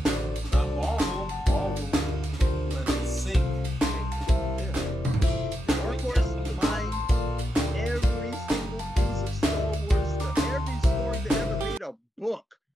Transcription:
Already playing: tine electric piano D3
0.05 fingered electric bass A1, tine electric piano D4 F#4 A4 C5 D5, snare, clap, ride, tambourine
0.36 ride, tambourine
0.44 snare
0.52 fingered electric bass C2, tine electric piano D4 F#4 A4 C5 D5, kick, ride, tambourine
0.82 fingered electric bass D2, tine electric piano F#5 A5, snare, ride, tambourine
0.99 fingered electric bass F#1, tine electric piano A5 C6, snare, clap, ride, tambourine
1.29 tine electric piano F#5 A5, ride, tambourine
1.46 fingered electric bass G1, tine electric piano G2 D4 F4 G4 A#4 D5, kick, ride, tambourine
1.76 ride, tambourine
1.92 fingered electric bass D2, tine electric piano D4 F4 G4 A#4 F5, snare, clap, ride, tambourine
2.24 ride, tambourine
2.33 snare
2.39 fingered electric bass D2, tine electric piano D4 F4 G4 A#4 C5, kick, ride, tambourine
2.70 snare, ride, tambourine
2.87 fingered electric bass B1, tine electric piano D4 F4 G4 A#4 D5, snare, clap, ride, tambourine
3.17 ride, tambourine
3.34 fingered electric bass C2, tine electric piano C3 C4 F4 A4 C5 F5, kick, ride, tambourine
3.64 ride, tambourine
3.81 fingered electric bass C2, tine electric piano A5 C6, snare, clap, ride, tambourine
4.12 tine electric piano F5 A5, ride, tambourine
4.20 snare
4.27 fingered electric bass C2, tine electric piano C3 E4 G4 A#4 C5 E5, kick, ride, tambourine
4.58 ride, tambourine
4.74 fingered electric bass E1, tine electric piano E4 G4 A#4 C5 D5, snare, clap, tambourine
5.05 mid tom, tambourine
5.14 floor tom
5.21 fingered electric bass F1, tine electric piano E4 F4 A4 C5 E5, kick, tambourine, splash
5.52 ride, tambourine
5.68 fingered electric bass C2, tine electric piano E4 F4 A4 C5 G5, snare, clap, ride, tambourine
5.99 ride, tambourine
6.07 snare
6.15 fingered electric bass C2, tine electric piano E4 F4 A4 C5 F5, kick, ride, tambourine
6.45 snare, ride, tambourine
6.62 fingered electric bass A1, tine electric piano C6 E6, snare, clap, ride, tambourine
6.92 tine electric piano A5 C6, ride, tambourine
7.09 fingered electric bass A#1, tine electric piano A#2 F4 A4 A#4 D5 F5, kick, ride, tambourine
7.38 ride, tambourine
7.56 fingered electric bass D2, tine electric piano F4 A4 A#4 D5 G5, snare, clap, ride, tambourine
7.86 ride, tambourine
7.95 snare
8.02 fingered electric bass F2, tine electric piano F4 A4 A#4 D5 F5, kick, ride, tambourine
8.32 tine electric piano F5 A5, ride, tambourine
8.49 fingered electric bass F#1, tine electric piano G5 A#5, snare, clap, ride, tambourine
8.79 tine electric piano F5 A5, ride, tambourine
8.96 fingered electric bass G1, tine electric piano G2 F4 G4 A#4 D5 F5, kick, ride, tambourine
9.26 ride, tambourine
9.42 fingered electric bass D2, tine electric piano F4 G4 A#4 D5 E5, snare, clap, ride, tambourine
9.73 ride, tambourine
9.89 fingered electric bass D2, tine electric piano F4 G4 A#4 D5 G5, kick, ride, tambourine
10.20 tine electric piano A#5 D6, snare, ride, tambourine
10.36 fingered electric bass D2, tine electric piano A5 C6, snare, clap, ride, tambourine
10.66 tine electric piano G5 A#5, ride, tambourine
10.83 fingered electric bass C2, tine electric piano C3 E4 G4 A#4 C5 E5, kick, ride, tambourine
11.13 ride, tambourine
11.30 fingered electric bass G1, tine electric piano E4 G4 A#4 C5 E5, snare, clap, ride, tambourine
11.60 clean electric guitar G4, ride, tambourine
11.69 snare

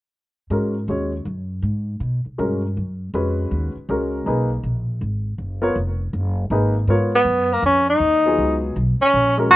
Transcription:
0.50 upright bass G#2, grand piano G#3 C#4 F#4 A#4
0.88 upright bass D#2, grand piano G#3 C#4 F#4 C#5
1.25 upright bass F#2
1.62 upright bass G#2
2.00 upright bass B2
2.26 muted upright bass stroke
2.38 upright bass G2, grand piano G#3 C#4 F#4 A#4
2.77 upright bass F#2
3.14 upright bass F2, grand piano G#3 C#4 F#4 B4
3.51 upright bass D#2
3.75 muted upright bass stroke
3.89 upright bass C#2, grand piano G#3 C#4 F#4 A#4
4.26 upright bass B1, grand piano A#3 D#4 G#4 B4
4.63 upright bass A#1
5.01 upright bass G#1
5.38 upright bass F#1
5.62 grand piano B3 F4 A#4 C#5
5.76 upright bass F1
6.13 upright bass F#1
6.50 upright bass G#1, grand piano A#3 D#4 G#4 B4
6.87 upright bass G#2, grand piano B3 F4 A#4 C#5
7.15 tenor saxophone B3
7.24 upright bass F#2
7.53 tenor saxophone A#3
7.62 upright bass F2, tenor saxophone C#4
7.89 tenor saxophone D#4
8.00 upright bass D#2
8.26 grand piano F#3 B3 F4 G#4
8.38 upright bass C#2
8.76 upright bass B1
9.00 tenor saxophone C#4, muted upright bass stroke
9.13 upright bass A#1
9.37 grand piano G#3 C#4 F#4 A#4
9.51 upright bass G#1, tenor saxophone F#4

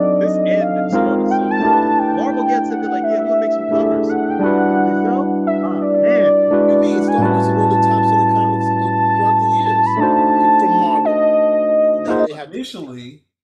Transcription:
Already playing: tine electric piano F#3 C4 D4 D#4 A4, soft synth lead D5
0.25 soft synth lead D#5
0.61 soft synth lead F5
0.92 tine electric piano G#3 C4 D#4 F4 A#4
1.31 soft synth lead G5
1.51 soft synth lead A5
1.60 tine electric piano A3 D4 E4
1.65 tine electric piano G4 A#4
1.73 tine electric piano B4
1.99 soft synth lead G5
2.69 soft synth lead F#5
3.03 soft synth lead E5
3.71 tine electric piano A3 D4 E4 G4 G#4
3.81 tine electric piano A4
4.09 soft synth lead F#5
4.30 soft synth lead G5
4.39 tine electric piano G3 D4 E4
4.43 tine electric piano F#4 B4, soft synth lead F#5
5.47 soft synth lead E5
5.81 soft synth lead D5
6.51 tine electric piano G#3 D4 E4 F#4 B4
6.86 soft synth lead F#5
7.08 soft synth lead G#5
7.18 tine electric piano A2 G3 C#4, soft synth lead A5
7.22 tine electric piano E4 F#4 B4
8.60 soft synth lead A5
9.66 soft synth lead A5
9.86 soft synth lead B5
9.97 tine electric piano A3 D4 D#4, soft synth lead A5
10.02 tine electric piano F#4 C5
11.05 soft synth lead D#5
12.08 tine electric piano A#3 D#4 F4 G#4 C5, soft synth lead F#5
12.19 soft synth lead D#5

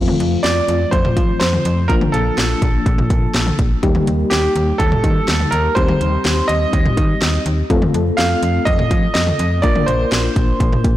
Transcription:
Already playing: fm bass F2, fm electric piano F3 A3 C4 F4
0.08 mid tom
0.20 fm bass F2, closed hi-hat
0.43 fm bass F2, grand piano D5, snare, closed hi-hat
0.68 fm bass F2, closed hi-hat
0.91 fm bass F2, grand piano C5, kick, closed hi-hat
1.05 mid tom
1.17 fm bass F3, kick, closed hi-hat
1.40 fm bass F2, grand piano C5, snare, closed hi-hat
1.53 mid tom
1.65 fm bass F2, closed hi-hat
1.88 fm bass A#1, fm electric piano F3 A#3 D4 F4, grand piano A#4, kick, closed hi-hat
2.01 mid tom
2.12 fm bass A#1, grand piano A4, closed hi-hat
2.38 fm bass A#1, snare, closed hi-hat
2.62 fm bass A#1, kick, closed hi-hat
2.86 fm bass A#1, kick, closed hi-hat
2.98 mid tom
3.10 fm bass A#2, kick, closed hi-hat
3.34 fm bass A#1, snare, closed hi-hat
3.47 mid tom
3.59 fm bass A#1, kick, closed hi-hat
3.83 fm bass D#2, fm electric piano G3 A#3 D#4 G4, kick, closed hi-hat
3.95 mid tom
4.07 fm bass D#2, closed hi-hat
4.30 fm bass D#2, grand piano G4, snare, closed hi-hat
4.56 fm bass D#2, closed hi-hat
4.78 fm bass D#2, grand piano A4, kick, closed hi-hat
4.92 mid tom
5.04 fm bass D#3, kick, closed hi-hat
5.28 fm bass D#2, snare, closed hi-hat
5.40 mid tom
5.51 fm bass D#2, grand piano A#4, closed hi-hat
5.75 fm bass D#2, fm electric piano G3 C4 D#4 G4, grand piano C5, kick, closed hi-hat
5.88 mid tom
6.01 fm bass D#2, closed hi-hat
6.25 fm bass D#2, snare, closed hi-hat
6.48 fm bass D#2, grand piano D#5, closed hi-hat
6.73 fm bass D#2, kick, closed hi-hat
6.86 mid tom
6.97 fm bass D#3, kick, closed hi-hat
7.22 fm bass D#2, snare, closed hi-hat
7.46 fm bass D#2, closed hi-hat
7.70 fm bass F2, fm electric piano A3 C4 F4 A4, kick, closed hi-hat
7.82 mid tom
7.94 fm bass F2, closed hi-hat
8.17 fm bass F2, grand piano F5, snare, closed hi-hat
8.43 fm bass F2, closed hi-hat
8.65 fm bass F2, grand piano D#5, kick, closed hi-hat
8.79 mid tom
8.91 fm bass F3, kick, closed hi-hat
9.14 fm bass F2, grand piano D#5, snare, closed hi-hat
9.27 mid tom
9.39 fm bass F2, closed hi-hat
9.62 fm bass A#1, fm electric piano A#3 D4 F4 A#4, grand piano D5, kick, closed hi-hat
9.75 mid tom
9.86 fm bass A#1, grand piano C5, closed hi-hat
10.12 fm bass A#1, snare, closed hi-hat
10.36 fm bass A#1, kick, closed hi-hat
10.60 fm bass A#1, kick, closed hi-hat
10.72 mid tom
10.84 fm bass A#2, kick, closed hi-hat

